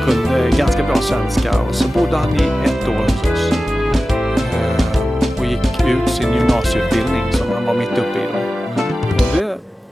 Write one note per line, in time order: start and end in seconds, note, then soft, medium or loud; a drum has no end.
0.00 0.18 D2 medium
0.00 3.20 G3 medium
0.00 0.11 A3 medium
0.00 0.63 A3 medium
0.00 0.21 C4 medium
0.00 0.64 C4 medium
0.00 0.11 E4 medium
0.00 0.52 E4 medium
0.00 0.65 E4 medium
0.00 0.11 G4 medium
0.00 0.25 G4 medium
0.00 0.64 A4 medium
0.00 0.12 B4 medium
0.00 0.12 C5 medium
0.00 0.65 E5 medium
0.00 0.65 G5 medium
0.00 0.64 C6 medium
0.08 0.25 A4 medium
0.08 snare loud
0.08 closed hi-hat medium
0.23 0.61 E2 medium
0.23 0.54 A3 medium
0.23 0.54 E4 medium
0.23 0.54 G4 medium
0.23 0.53 G4 medium
0.23 0.54 G4 medium
0.23 0.54 C5 medium
0.23 closed hi-hat medium
0.52 0.67 E4 medium
0.52 0.68 E4 medium
0.52 kick medium
0.52 snare medium
0.52 closed hi-hat medium
0.66 1.04 G1 medium
0.66 1.33 G2 medium
0.66 0.96 G3 medium
0.66 0.95 B3 medium
0.66 2.36 D4 medium
0.66 0.96 D4 medium
0.66 0.95 D4 medium
0.66 2.36 F4 medium
0.66 0.97 F4 medium
0.66 0.93 F4 medium
0.66 0.95 F4 medium
0.66 2.37 G4 medium
0.66 0.97 B4 loud
0.66 2.37 F5 medium
0.66 4.06 B5 medium
0.66 2.37 D6 medium
0.66 kick loud
0.66 closed hi-hat medium
0.95 1.77 B3 medium
0.95 1.77 D4 medium
0.95 1.35 G4 medium
0.95 1.38 G4 medium
0.95 snare loud
0.95 closed hi-hat medium
1.09 1.46 A1 medium
1.09 1.39 G3 medium
1.09 1.39 D4 medium
1.09 1.40 F4 medium
1.09 1.40 B4 medium
1.09 closed hi-hat medium
1.37 kick medium
1.37 snare loud
1.37 closed hi-hat medium
1.51 1.89 B1 medium
1.51 1.82 G3 medium
1.51 1.82 D4 medium
1.51 1.82 F4 medium
1.51 1.83 B4 medium
1.51 kick loud
1.51 closed hi-hat medium
1.79 1.94 G5 medium
1.79 snare loud
1.79 closed hi-hat medium
1.95 2.32 B1 medium
1.95 2.25 G3 medium
1.95 2.25 D4 medium
1.95 2.25 F4 medium
1.95 2.26 B4 medium
1.95 2.21 F5 medium
1.95 snare soft
2.22 2.37 D5 medium
2.22 mid tom medium
2.31 floor tom medium
2.37 2.75 C2 medium
2.37 3.04 C3 medium
2.37 3.24 C3 medium
2.37 2.67 G3 medium
2.37 3.20 G3 medium
2.37 2.67 C4 medium
2.37 3.20 C4 medium
2.37 2.78 E4 medium
2.37 2.68 E4 medium
2.37 3.23 G4 medium
2.37 2.68 B4 medium
2.37 2.66 B4 medium
2.37 4.08 E5 medium
2.37 3.24 C6 medium
2.37 kick loud
2.37 splash medium
2.65 3.10 C5 loud
2.65 snare medium
2.65 closed hi-hat medium
2.80 3.17 G1 medium
2.80 3.10 G3 medium
2.80 3.21 B3 medium
2.80 3.10 C4 medium
2.80 3.11 E4 medium
2.80 3.21 E4 medium
2.80 3.24 G4 medium
2.80 3.11 C5 medium
2.80 closed hi-hat medium
3.08 3.25 G4 medium
3.08 kick medium
3.08 snare loud
3.08 closed hi-hat medium
3.23 3.60 E2 medium
3.23 3.90 E3 medium
3.23 3.53 G#3 medium
3.23 4.08 G#3 medium
3.23 3.53 D4 medium
3.23 4.08 D4 medium
3.23 4.06 D4 medium
3.23 3.53 E4 medium
3.23 3.51 G#4 medium
3.23 4.09 G#4 medium
3.23 3.66 G#4 medium
3.23 3.51 B4 loud
3.23 3.54 B4 medium
3.23 4.09 D6 medium
3.23 kick loud
3.23 closed hi-hat medium
3.51 3.96 G#4 medium
3.51 3.65 A4 medium
3.51 snare loud
3.51 closed hi-hat medium
3.66 4.03 G#1 medium
3.66 3.96 G#3 medium
3.66 3.96 D4 medium
3.66 3.96 E4 medium
3.66 3.94 G#4 medium
3.66 3.97 G#4 medium
3.66 closed hi-hat medium
3.93 4.09 E4 medium
3.93 4.11 B4 medium
3.93 kick medium
3.93 snare medium
3.93 closed hi-hat medium
4.08 4.46 A1 medium
4.08 4.75 A2 medium
4.08 5.78 G3 medium
4.08 4.38 A3 medium
4.08 5.77 A3 medium
4.08 7.46 C4 medium
4.08 4.35 C4 medium
4.08 4.38 E4 medium
4.08 4.36 E4 medium
4.08 4.39 G4 medium
4.08 4.37 G4 medium
4.08 7.47 A4 medium
4.08 4.95 C5 medium
4.08 4.39 C5 medium
4.08 5.78 G5 medium
4.08 7.46 C6 medium
4.08 7.46 E6 medium
4.08 kick loud
4.08 closed hi-hat medium
4.36 5.18 C4 medium
4.36 5.18 E4 medium
4.36 4.79 A4 medium
4.36 snare loud
4.36 closed hi-hat medium
4.51 4.88 E2 medium
4.51 4.81 A3 medium
4.51 4.81 E4 medium
4.51 4.82 G4 medium
4.51 4.82 B4 medium
4.51 closed hi-hat medium
4.79 kick medium
4.79 snare loud
4.79 closed hi-hat medium
4.93 5.30 C2 medium
4.93 5.23 A3 medium
4.93 5.23 E4 medium
4.93 5.24 G4 medium
4.93 5.24 A4 medium
4.93 kick loud
4.93 closed hi-hat medium
5.21 snare loud
5.21 closed hi-hat medium
5.36 5.73 G1 medium
5.36 5.63 D5 medium
5.36 5.62 E5 medium
5.36 closed hi-hat medium
5.64 6.05 E5 medium
5.64 5.79 A5 medium
5.64 kick medium
5.64 snare medium
5.64 closed hi-hat medium
5.78 6.15 A1 loud
5.78 6.45 A2 medium
5.78 7.47 F3 medium
5.78 7.47 A3 medium
5.78 6.09 A3 medium
5.78 6.22 C4 medium
5.78 6.09 E4 medium
5.78 6.19 F4 medium
5.78 6.09 F4 medium
5.78 6.10 C5 loud
5.78 7.48 E5 medium
5.78 kick loud
5.78 closed hi-hat medium
6.07 snare loud
6.07 closed hi-hat medium
6.21 6.58 C2 medium
6.21 6.51 A3 medium
6.21 7.04 C4 medium
6.21 6.52 E4 medium
6.21 6.64 E4 medium
6.21 6.52 F4 medium
6.21 6.62 A4 medium
6.21 6.65 A4 medium
6.21 6.52 D5 medium
6.21 closed hi-hat medium
6.49 kick medium
6.49 snare loud
6.49 closed hi-hat medium
6.64 7.00 F1 medium
6.64 6.94 A3 medium
6.64 6.94 E4 medium
6.64 7.46 E4 medium
6.64 6.94 F4 medium
6.64 7.35 F4 medium
6.64 6.93 C5 loud
6.64 7.10 C5 loud
6.64 6.95 C5 medium
6.64 kick loud
6.64 closed hi-hat medium
6.91 7.07 G4 medium
6.91 snare loud
6.91 closed hi-hat medium
7.05 7.43 F1 medium
7.05 7.36 A3 medium
7.05 7.36 E4 medium
7.05 7.36 F4 medium
7.05 7.34 A4 loud
7.05 7.38 A4 medium
7.05 7.37 C5 medium
7.05 closed hi-hat medium
7.33 8.74 D4 medium
7.33 8.74 F4 medium
7.33 8.77 B4 medium
7.33 8.78 B4 medium
7.33 kick medium
7.33 snare loud
7.33 closed hi-hat medium
7.48 8.15 G2 medium
7.48 9.18 F3 medium
7.48 7.78 G3 medium
7.48 9.18 G3 medium
7.48 9.18 B3 medium
7.48 7.79 D4 medium
7.48 9.18 D4 medium
7.48 7.79 F4 medium
7.48 9.18 G4 medium
7.48 7.79 B4 loud
7.48 9.18 F5 medium
7.48 9.18 B5 medium
7.48 9.18 D6 medium
7.91 8.21 G3 medium
7.91 8.21 D4 medium
7.91 8.21 F4 medium
7.91 8.22 G4 medium
8.34 8.63 G3 medium
8.34 8.63 D4 medium
8.34 8.64 F4 medium
8.34 8.64 G4 medium
8.62 8.76 E5 medium
8.76 9.05 G3 medium
8.76 9.06 D4 medium
8.76 9.06 F4 medium
8.76 9.07 A4 medium
8.76 8.90 A4 medium
8.76 8.89 F5 medium
8.76 snare soft
8.90 9.18 G5 medium
8.90 high tom medium
9.03 9.41 B3 medium
9.03 9.41 E4 medium
9.03 9.41 G4 medium
9.03 mid tom medium
9.11 floor tom medium
9.18 9.41 C2 loud
9.18 9.41 C3 medium
9.18 9.41 G3 loud
9.18 9.41 B3 medium
9.18 9.41 C4 medium
9.18 9.41 E4 medium
9.18 9.41 G4 medium
9.18 9.41 B4 loud
9.18 9.41 E5 medium
9.18 9.41 B5 medium
9.18 9.41 C6 medium
9.18 kick loud
9.18 crash medium
9.18 tambourine medium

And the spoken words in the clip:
kunde ganska bra svenska och så bodde han i ett år hos oss. Eh, och gick ut sin gymnasieutbildning som han var mitt uppe i då. Och det,